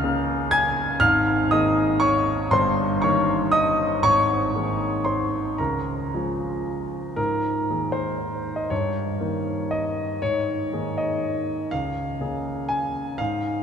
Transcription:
grand piano
Already playing: C#2 F5 F6
0.03 C#3 A#3 G#4
0.51 G#5 G#6
1.00 G#1 G#2 F5 F6
1.51 D#3 A#3 G#4 D#5 D#6
2.00 C#5 C#6
2.51 G1 G2 C5 C6
3.02 D#3 A#3 A#4 C#5 C#6
3.52 D#5 D#6
4.02 G#1 G#2 C#5 C#6
4.55 D#3 A#3 G#4
5.05 C5 C6
5.58 C#2 A#4 A#5
6.14 F3 G#3 G#4
7.16 G#2 A#4
7.70 D#3 A#3 G#4
7.92 C5
8.56 D#5
8.70 G2 C#5
9.20 D#3 A#3 A#4
9.71 D#5
10.22 G#2 C#5
10.72 D#3 A#3 G#4
10.98 D#5
11.71 C#2 F5
12.21 C#3 A#3 G#4
12.69 G#5
13.18 G#2 F5

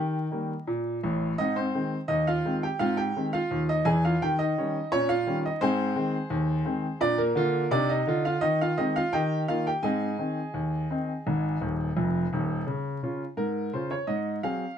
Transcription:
grand piano
Already playing: D#3 G4 D#5 G5
0.31 D#3 G3 A#3
0.67 A#2
1.03 A1 A2
1.38 G#2 C4 D#4 D#5
1.56 C4 C5
1.75 D#3 G#3 C4
2.08 D#2 D#4 D#5
2.27 F4 F5
2.45 D#3 G#3 C4
2.63 G4 G5
2.79 G#2 C4 F4 F5
2.97 G4 G5
3.16 D#3 G#3 C4
3.33 F4 F5
3.51 D#2
3.69 D#4 D#5
3.85 E2 E3 G#4 G#5
4.05 F4 F5
4.22 D#3 G4 G5
4.39 D#4 D#5
4.57 D#3 G3 C#4
4.92 A#2 C#4 C#5
5.09 F4 F5
5.26 D#3 G3 C#4
5.46 D#4 D#5
5.61 G#2 C4 G#4 C5
5.95 D#3 G#3 C4
6.30 D#2
6.65 D#3 G#3 C4
7.01 A#2 D4 D5
7.18 A#3 A#4
7.35 D3 F4
7.71 C3 D4 D#4 D5
7.89 D#4 D#5
8.07 D3 F4
8.25 F4 F5
8.41 D#3 D#4 D#5
8.61 F4 F5
8.77 D#3 G#3 C4 D#4 D#5
8.96 F4 F5
9.13 D#3 G4 D#5 G5
9.48 D#3 A#3 D#4 F4 F5
9.67 G4 G5
9.83 G#2 C4 G#4 D#5 G#5
10.18 D#3 C4 D#4
10.54 D#2
10.90 D#3 C4 D#4
11.27 G#1 G#2
11.61 D#1 D#2
11.96 F1 F2
12.33 D#1 D#2
12.67 C#3
13.03 C#3 C#4 F4
13.37 G#2 A#4
13.73 C#3 C#4 F4 C5
13.91 C#5
14.07 G#2 D#5
14.43 F#3 C4 G#4 F5

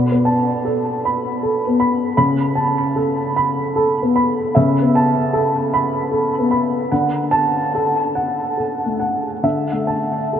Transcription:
upright piano
Already playing: B2 D5 B5
0.12 B3
0.25 A5
0.65 A4
1.05 B5
1.43 A4
1.67 B3
1.80 B5
2.17 C#3 B5
2.55 A5
2.96 A4
3.36 B5
3.76 A4
4.02 B3
4.16 B5
4.55 C#3 E5
4.82 B3
4.95 A5
5.33 A4
5.74 B5
6.11 A4
6.39 B3
6.51 B5
6.92 D3 F#5
7.31 A5
7.75 A4
8.15 F#5
8.57 A4
8.86 A3
9.00 F#5
9.43 D3 E5
9.72 A3
9.87 A5
10.33 A4

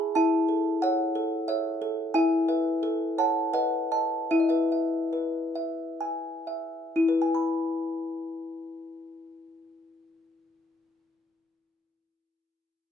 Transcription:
music box
Already playing: E4 G#4 G#5 B5
0.15 E4 E5 A5
0.49 A4
0.82 C#5 F#5
1.15 A4
1.48 C#5 E5
1.82 A4
2.14 E4 E5 G#5
2.48 B4 E5
2.83 A4
3.18 C#5 F#5 A5
3.53 B4 D#5 F#5
3.92 D#5 A5
4.31 E4 E5
4.40 D#5
4.49 B4 E5
4.72 E5
5.13 B4
5.55 E5
6.01 G#5
6.47 E5
6.96 E4
7.08 B4
7.22 G#5
7.35 B5

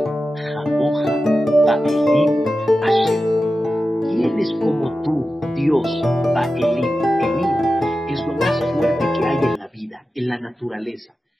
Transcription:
steel-string acoustic guitar
Already playing: A3 A4 D5
0.05 D3
0.66 D4
1.04 F#4 E5
1.24 A3 D#5
1.47 D5
1.63 A4
1.67 E5
1.85 D4 D5
2.07 C5
2.27 A4
2.44 A2 C5
2.68 A4
2.82 A3
2.87 G4
3.05 E3 A4
3.42 A3
3.64 E3
4.02 C#4
4.24 E3
4.61 A3
4.83 E2
5.42 E3
5.84 E5
6.03 B2 D5
6.24 D5
6.41 E4 E5
6.62 E3 D5
6.83 C5
7.00 E4 G4
7.21 E2 C5
7.43 G4
7.59 E4
7.63 G4
7.81 E3 G#4
8.18 E4
8.39 B2 B4 D5
8.61 B4 D5
8.79 E4 B4 D5
9.00 E3 G#4 C5
9.21 G#4 C5
9.38 E4 G#4
9.43 C5

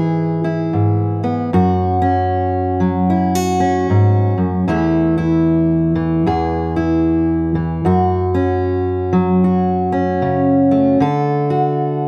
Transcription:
steel-string acoustic guitar
Already playing: G#2 E3 E4 G#4
0.44 E4
0.73 G#2
1.24 B3
1.53 F#2 F#4
2.02 C#4
2.80 F#3
3.10 E4
3.35 F#4
3.60 C#4
3.90 G#2
4.38 F#2
4.68 E2 E3 A3 E4
5.18 E4
5.95 E3
6.26 E2 G#4
6.76 E4
7.55 E3
7.85 F#2 F#4
8.34 C#4
9.13 F#3
9.44 F#4
9.92 C#4
10.22 C#3
10.71 A3
11.00 D3 A4
11.50 F#4

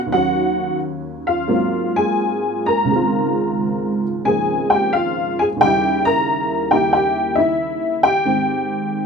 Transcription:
honky-tonk piano
Already playing: B2 A#3 B3 C#4 D#4
0.06 D#2 D#3
0.12 F#3 F#4 F#5
0.17 C#4
1.27 F4 F5
1.48 G#2 F#3 A#3 C4 F4
1.96 G#4 G#5
2.66 A#4 A#5
2.85 C#2 G#2
2.89 D#3 G#3
2.94 C4 F4
4.25 G#2 C#3 F3 A#3 D#4 G#4 G#5
4.70 G4 G5
4.93 F4 F5
5.39 G#4 G#5
5.56 D#2 C#3
5.61 G3 G4 G5
5.68 E4
6.05 A#4 A#5
6.70 D#3 A#3 E4 G4 G5
6.93 G4 G5
7.35 E4 E5
8.03 G4 G5
8.25 G#2 D#3 C4

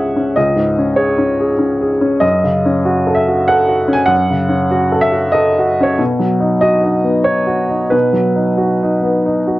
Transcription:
upright piano
Already playing: C#2 G#2 C#4 G#4 E5 F#5
0.16 C#4
0.36 C#2 D#5
0.56 G#2
0.79 C#4
0.96 G#4 C#5
1.18 C#4
1.40 G#4
1.59 C#4
1.81 G#4
2.01 C#4
2.20 F#2 D#5
2.44 C#3
2.66 C#4
2.86 F#4
3.07 A4
3.15 E5
3.28 F#4
3.48 A4 F#5
3.68 F#4
3.88 C#4
3.93 G#5
4.06 F#2 F#5
4.30 C#3
4.49 C#4
4.71 F#4
4.92 A4
5.01 E5
5.12 F#4
5.32 A4 D#5
5.59 F#4
5.81 C#4 C#5
5.98 B2
6.19 F#3
6.40 D#4
6.61 F#4 D#5
6.83 D#4
7.05 B3
7.24 D#4 C#5
7.47 F#4
7.69 D#4
7.90 B2 B4
8.13 F#3
8.36 D#4
8.57 F#4
8.83 D#4
9.02 B3
9.26 D#4
9.47 F#4

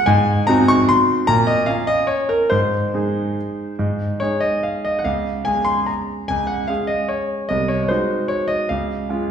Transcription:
grand piano
0.06 G#2 G#5
0.47 C4 D#4 F#4 A#5
0.68 C#6
0.89 C6
1.27 A#2 A#5
1.47 D#5
1.66 C#4 F4 F5
1.87 D#5
2.07 C#5
2.29 A#4
2.50 G#2 C5
2.94 G#3 D#4 G#4
3.79 G#2
4.20 G#3 D#4 G#4 C#5
4.40 D#5
4.63 F5
4.85 D#5
4.99 F#5
5.04 C#2 F5
5.45 G#3 C#4 G#4 G#5
5.65 C6
5.86 A#5
6.28 C#2 G#5
6.47 F#5
6.68 G#3 C#4 G#4 F5
6.87 D#5
7.09 C#5
7.49 C2 D#5
7.68 C#5
7.83 C#5
7.88 G#3 D#4 F#4 C5
8.28 C#5
8.48 D#5
8.69 C#2 F5
9.09 G#3 C#4 F4

